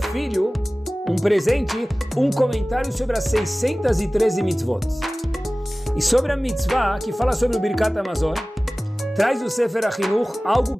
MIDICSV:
0, 0, Header, 1, 4, 480
1, 0, Start_track
1, 0, Key_signature, 4, "minor"
1, 0, Tempo, 416667
1, 995, Time_signature, 4, 2, 24, 8
1, 12378, End_track
2, 0, Start_track
2, 0, Title_t, "Grand piano"
2, 0, Program_c, 0, 0
2, 39, Note_on_c, 0, 68, 98
2, 376, Note_off_c, 0, 68, 0
2, 399, Note_on_c, 0, 69, 74
2, 507, Note_off_c, 0, 69, 0
2, 513, Note_on_c, 0, 68, 75
2, 965, Note_off_c, 0, 68, 0
2, 1000, Note_on_c, 0, 66, 102
2, 1218, Note_off_c, 0, 66, 0
2, 1234, Note_on_c, 0, 64, 79
2, 1454, Note_off_c, 0, 64, 0
2, 1711, Note_on_c, 0, 68, 72
2, 2627, Note_off_c, 0, 68, 0
2, 2671, Note_on_c, 0, 73, 73
2, 2893, Note_off_c, 0, 73, 0
2, 2909, Note_on_c, 0, 69, 98
2, 3132, Note_off_c, 0, 69, 0
2, 3151, Note_on_c, 0, 71, 74
2, 3372, Note_off_c, 0, 71, 0
2, 3640, Note_on_c, 0, 73, 74
2, 3858, Note_off_c, 0, 73, 0
2, 3872, Note_on_c, 0, 68, 87
2, 4212, Note_off_c, 0, 68, 0
2, 4236, Note_on_c, 0, 69, 76
2, 4345, Note_off_c, 0, 69, 0
2, 4352, Note_on_c, 0, 68, 85
2, 4805, Note_off_c, 0, 68, 0
2, 4832, Note_on_c, 0, 66, 100
2, 5053, Note_off_c, 0, 66, 0
2, 5074, Note_on_c, 0, 64, 91
2, 5294, Note_off_c, 0, 64, 0
2, 5553, Note_on_c, 0, 63, 76
2, 5774, Note_off_c, 0, 63, 0
2, 5793, Note_on_c, 0, 64, 88
2, 6133, Note_off_c, 0, 64, 0
2, 6154, Note_on_c, 0, 66, 76
2, 6264, Note_off_c, 0, 66, 0
2, 6275, Note_on_c, 0, 68, 83
2, 6726, Note_off_c, 0, 68, 0
2, 6754, Note_on_c, 0, 68, 98
2, 6974, Note_off_c, 0, 68, 0
2, 6991, Note_on_c, 0, 71, 74
2, 7213, Note_off_c, 0, 71, 0
2, 7475, Note_on_c, 0, 73, 80
2, 7695, Note_off_c, 0, 73, 0
2, 7718, Note_on_c, 0, 68, 90
2, 8055, Note_off_c, 0, 68, 0
2, 8074, Note_on_c, 0, 69, 77
2, 8184, Note_off_c, 0, 69, 0
2, 8198, Note_on_c, 0, 68, 80
2, 8648, Note_off_c, 0, 68, 0
2, 8675, Note_on_c, 0, 66, 98
2, 8895, Note_off_c, 0, 66, 0
2, 8910, Note_on_c, 0, 64, 84
2, 9132, Note_off_c, 0, 64, 0
2, 9393, Note_on_c, 0, 68, 82
2, 10308, Note_off_c, 0, 68, 0
2, 10362, Note_on_c, 0, 73, 80
2, 10579, Note_off_c, 0, 73, 0
2, 10592, Note_on_c, 0, 68, 100
2, 10813, Note_off_c, 0, 68, 0
2, 10838, Note_on_c, 0, 71, 77
2, 11056, Note_off_c, 0, 71, 0
2, 11315, Note_on_c, 0, 73, 69
2, 11535, Note_off_c, 0, 73, 0
2, 11558, Note_on_c, 0, 68, 94
2, 11896, Note_off_c, 0, 68, 0
2, 11916, Note_on_c, 0, 69, 79
2, 12025, Note_off_c, 0, 69, 0
2, 12034, Note_on_c, 0, 68, 89
2, 12378, Note_off_c, 0, 68, 0
2, 12378, End_track
3, 0, Start_track
3, 0, Title_t, "808-style bass"
3, 0, Program_c, 1, 38
3, 0, Note_on_c, 1, 37, 100
3, 376, Note_off_c, 1, 37, 0
3, 635, Note_on_c, 1, 37, 102
3, 981, Note_off_c, 1, 37, 0
3, 1235, Note_on_c, 1, 44, 108
3, 1466, Note_off_c, 1, 44, 0
3, 1714, Note_on_c, 1, 37, 106
3, 1945, Note_off_c, 1, 37, 0
3, 2195, Note_on_c, 1, 37, 101
3, 2426, Note_off_c, 1, 37, 0
3, 2435, Note_on_c, 1, 49, 103
3, 2896, Note_off_c, 1, 49, 0
3, 2916, Note_on_c, 1, 30, 108
3, 3275, Note_on_c, 1, 49, 101
3, 3293, Note_off_c, 1, 30, 0
3, 3390, Note_off_c, 1, 49, 0
3, 3395, Note_on_c, 1, 30, 106
3, 3741, Note_off_c, 1, 30, 0
3, 3756, Note_on_c, 1, 42, 104
3, 4447, Note_off_c, 1, 42, 0
3, 4476, Note_on_c, 1, 30, 103
3, 4821, Note_off_c, 1, 30, 0
3, 5076, Note_on_c, 1, 42, 100
3, 5537, Note_off_c, 1, 42, 0
3, 5555, Note_on_c, 1, 30, 104
3, 5786, Note_off_c, 1, 30, 0
3, 6035, Note_on_c, 1, 30, 104
3, 6266, Note_off_c, 1, 30, 0
3, 6276, Note_on_c, 1, 30, 105
3, 6516, Note_on_c, 1, 28, 101
3, 6534, Note_off_c, 1, 30, 0
3, 6636, Note_on_c, 1, 30, 97
3, 6654, Note_off_c, 1, 28, 0
3, 6750, Note_off_c, 1, 30, 0
3, 6756, Note_on_c, 1, 32, 104
3, 7116, Note_on_c, 1, 44, 101
3, 7133, Note_off_c, 1, 32, 0
3, 7230, Note_off_c, 1, 44, 0
3, 7235, Note_on_c, 1, 32, 109
3, 7581, Note_off_c, 1, 32, 0
3, 7596, Note_on_c, 1, 32, 105
3, 8057, Note_off_c, 1, 32, 0
3, 8316, Note_on_c, 1, 32, 104
3, 8661, Note_off_c, 1, 32, 0
3, 8916, Note_on_c, 1, 39, 107
3, 9146, Note_off_c, 1, 39, 0
3, 9395, Note_on_c, 1, 32, 103
3, 9626, Note_off_c, 1, 32, 0
3, 9876, Note_on_c, 1, 32, 101
3, 10106, Note_off_c, 1, 32, 0
3, 10115, Note_on_c, 1, 44, 105
3, 10576, Note_off_c, 1, 44, 0
3, 12156, Note_on_c, 1, 37, 103
3, 12378, Note_off_c, 1, 37, 0
3, 12378, End_track
4, 0, Start_track
4, 0, Title_t, "Drums"
4, 32, Note_on_c, 9, 42, 73
4, 35, Note_on_c, 9, 39, 112
4, 148, Note_off_c, 9, 42, 0
4, 150, Note_off_c, 9, 39, 0
4, 393, Note_on_c, 9, 42, 69
4, 508, Note_off_c, 9, 42, 0
4, 635, Note_on_c, 9, 36, 93
4, 750, Note_off_c, 9, 36, 0
4, 754, Note_on_c, 9, 42, 95
4, 870, Note_off_c, 9, 42, 0
4, 995, Note_on_c, 9, 42, 75
4, 1110, Note_off_c, 9, 42, 0
4, 1355, Note_on_c, 9, 42, 87
4, 1470, Note_off_c, 9, 42, 0
4, 1595, Note_on_c, 9, 37, 65
4, 1710, Note_off_c, 9, 37, 0
4, 1714, Note_on_c, 9, 36, 96
4, 1714, Note_on_c, 9, 42, 84
4, 1829, Note_off_c, 9, 36, 0
4, 1829, Note_off_c, 9, 42, 0
4, 1953, Note_on_c, 9, 42, 65
4, 1956, Note_on_c, 9, 39, 110
4, 2068, Note_off_c, 9, 42, 0
4, 2071, Note_off_c, 9, 39, 0
4, 2195, Note_on_c, 9, 36, 89
4, 2310, Note_off_c, 9, 36, 0
4, 2313, Note_on_c, 9, 42, 73
4, 2315, Note_on_c, 9, 37, 95
4, 2428, Note_off_c, 9, 42, 0
4, 2431, Note_off_c, 9, 37, 0
4, 2436, Note_on_c, 9, 42, 77
4, 2552, Note_off_c, 9, 42, 0
4, 2675, Note_on_c, 9, 42, 95
4, 2790, Note_off_c, 9, 42, 0
4, 2915, Note_on_c, 9, 42, 78
4, 2916, Note_on_c, 9, 36, 118
4, 3030, Note_off_c, 9, 42, 0
4, 3031, Note_off_c, 9, 36, 0
4, 3276, Note_on_c, 9, 42, 84
4, 3391, Note_off_c, 9, 42, 0
4, 3635, Note_on_c, 9, 42, 81
4, 3750, Note_off_c, 9, 42, 0
4, 3756, Note_on_c, 9, 36, 88
4, 3871, Note_off_c, 9, 36, 0
4, 3873, Note_on_c, 9, 42, 69
4, 3876, Note_on_c, 9, 39, 111
4, 3988, Note_off_c, 9, 42, 0
4, 3991, Note_off_c, 9, 39, 0
4, 4233, Note_on_c, 9, 42, 67
4, 4349, Note_off_c, 9, 42, 0
4, 4476, Note_on_c, 9, 36, 93
4, 4591, Note_off_c, 9, 36, 0
4, 4595, Note_on_c, 9, 42, 92
4, 4711, Note_off_c, 9, 42, 0
4, 4836, Note_on_c, 9, 42, 79
4, 4951, Note_off_c, 9, 42, 0
4, 5196, Note_on_c, 9, 42, 85
4, 5311, Note_off_c, 9, 42, 0
4, 5555, Note_on_c, 9, 36, 95
4, 5555, Note_on_c, 9, 42, 82
4, 5670, Note_off_c, 9, 36, 0
4, 5670, Note_off_c, 9, 42, 0
4, 5796, Note_on_c, 9, 39, 110
4, 5796, Note_on_c, 9, 42, 42
4, 5856, Note_off_c, 9, 42, 0
4, 5856, Note_on_c, 9, 42, 51
4, 5912, Note_off_c, 9, 39, 0
4, 5916, Note_off_c, 9, 42, 0
4, 5916, Note_on_c, 9, 42, 61
4, 5976, Note_off_c, 9, 42, 0
4, 5976, Note_on_c, 9, 42, 70
4, 6035, Note_on_c, 9, 36, 89
4, 6092, Note_off_c, 9, 42, 0
4, 6150, Note_off_c, 9, 36, 0
4, 6154, Note_on_c, 9, 42, 72
4, 6156, Note_on_c, 9, 37, 98
4, 6269, Note_off_c, 9, 42, 0
4, 6271, Note_off_c, 9, 37, 0
4, 6278, Note_on_c, 9, 42, 74
4, 6393, Note_off_c, 9, 42, 0
4, 6516, Note_on_c, 9, 46, 67
4, 6631, Note_off_c, 9, 46, 0
4, 6756, Note_on_c, 9, 36, 120
4, 6756, Note_on_c, 9, 42, 78
4, 6871, Note_off_c, 9, 36, 0
4, 6871, Note_off_c, 9, 42, 0
4, 7116, Note_on_c, 9, 42, 82
4, 7232, Note_off_c, 9, 42, 0
4, 7476, Note_on_c, 9, 42, 83
4, 7591, Note_off_c, 9, 42, 0
4, 7596, Note_on_c, 9, 36, 92
4, 7711, Note_off_c, 9, 36, 0
4, 7714, Note_on_c, 9, 42, 70
4, 7717, Note_on_c, 9, 39, 111
4, 7829, Note_off_c, 9, 42, 0
4, 7832, Note_off_c, 9, 39, 0
4, 8074, Note_on_c, 9, 42, 69
4, 8189, Note_off_c, 9, 42, 0
4, 8316, Note_on_c, 9, 36, 95
4, 8431, Note_off_c, 9, 36, 0
4, 8436, Note_on_c, 9, 42, 94
4, 8551, Note_off_c, 9, 42, 0
4, 8676, Note_on_c, 9, 42, 78
4, 8791, Note_off_c, 9, 42, 0
4, 9036, Note_on_c, 9, 42, 84
4, 9151, Note_off_c, 9, 42, 0
4, 9276, Note_on_c, 9, 37, 67
4, 9391, Note_off_c, 9, 37, 0
4, 9395, Note_on_c, 9, 36, 95
4, 9396, Note_on_c, 9, 42, 81
4, 9510, Note_off_c, 9, 36, 0
4, 9511, Note_off_c, 9, 42, 0
4, 9634, Note_on_c, 9, 42, 66
4, 9637, Note_on_c, 9, 39, 106
4, 9750, Note_off_c, 9, 42, 0
4, 9752, Note_off_c, 9, 39, 0
4, 9875, Note_on_c, 9, 36, 89
4, 9991, Note_off_c, 9, 36, 0
4, 9994, Note_on_c, 9, 42, 77
4, 9996, Note_on_c, 9, 37, 96
4, 10109, Note_off_c, 9, 42, 0
4, 10111, Note_off_c, 9, 37, 0
4, 10118, Note_on_c, 9, 42, 76
4, 10233, Note_off_c, 9, 42, 0
4, 10357, Note_on_c, 9, 42, 91
4, 10472, Note_off_c, 9, 42, 0
4, 10597, Note_on_c, 9, 42, 79
4, 10712, Note_off_c, 9, 42, 0
4, 10956, Note_on_c, 9, 42, 86
4, 11071, Note_off_c, 9, 42, 0
4, 11315, Note_on_c, 9, 42, 85
4, 11430, Note_off_c, 9, 42, 0
4, 11553, Note_on_c, 9, 42, 72
4, 11556, Note_on_c, 9, 39, 106
4, 11669, Note_off_c, 9, 42, 0
4, 11671, Note_off_c, 9, 39, 0
4, 11913, Note_on_c, 9, 42, 70
4, 12028, Note_off_c, 9, 42, 0
4, 12156, Note_on_c, 9, 36, 99
4, 12271, Note_off_c, 9, 36, 0
4, 12275, Note_on_c, 9, 42, 94
4, 12378, Note_off_c, 9, 42, 0
4, 12378, End_track
0, 0, End_of_file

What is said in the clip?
filho um presente, um comentário sobre as 613 mitzvot. E sobre a mitzvah, que fala sobre o Birkat Amazon, traz o Sefer Achinuch algo